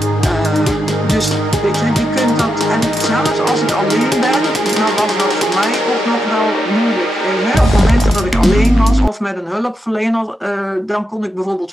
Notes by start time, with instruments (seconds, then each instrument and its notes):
Already playing: analog synth pad G#2 D#3 D#4 G#4, grand piano G#4, riser
0.02 closed hi-hat
0.23 kick, snare, closed hi-hat
0.45 closed hi-hat
0.56 closed hi-hat
0.66 grand piano G#4, analog synth pad A#4, kick, snare, closed hi-hat
0.88 snare, closed hi-hat
1.10 grand piano D#4, kick, snare, closed hi-hat
1.20 closed hi-hat
1.24 closed hi-hat
1.28 snare, closed hi-hat
1.53 grand piano G#4, kick, snare, closed hi-hat
1.74 snare, closed hi-hat
1.96 grand piano D#4, kick, snare, closed hi-hat
2.17 snare, closed hi-hat
2.28 closed hi-hat
2.39 grand piano G#4, kick, snare, closed hi-hat
2.61 snare, closed hi-hat
2.82 grand piano D#4, kick, snare, closed hi-hat
2.93 closed hi-hat
2.97 closed hi-hat
3.00 snare, closed hi-hat
3.25 grand piano G#4, kick, snare, closed hi-hat
3.47 snare, closed hi-hat
3.69 grand piano D#4, kick, snare, closed hi-hat
3.90 snare, closed hi-hat
4.01 closed hi-hat
4.12 grand piano G#4, kick, snare, closed hi-hat
4.23 snare
4.33 snare, closed hi-hat
4.44 snare
4.55 grand piano G#4, kick, snare, closed hi-hat
4.66 snare, closed hi-hat
4.69 closed hi-hat
4.73 snare, closed hi-hat
4.87 snare
4.98 grand piano G#4, kick, snare, closed hi-hat
5.09 snare
5.20 snare, closed hi-hat
5.30 snare
5.41 grand piano G#4, kick, snare, closed hi-hat
5.52 snare
5.63 snare, closed hi-hat
5.74 snare, closed hi-hat
7.57 wobble bass G#1, analog synth pad D#3 G#3 D#4, brass ensemble G#3 D#4 D#5, kick, closed hi-hat, crash, impact
7.79 snare, closed hi-hat
7.89 wobble bass G#1, finger snap, kick
8.00 closed hi-hat
8.11 closed hi-hat
8.15 closed hi-hat
8.18 closed hi-hat
8.33 wobble bass F#1, finger snap
8.43 snare, closed hi-hat
8.54 wobble bass G#1
8.65 closed hi-hat
8.87 closed hi-hat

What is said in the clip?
Ehm, dus weet je, je kunt dat. En zelfs als ik alleen ben, dan was dat voor mij ook nog wel moeilijk. Eh, hè? Op momenten dat ik alleen was of met een hulpverlener, uh, dan kon ik bijvoorbeeld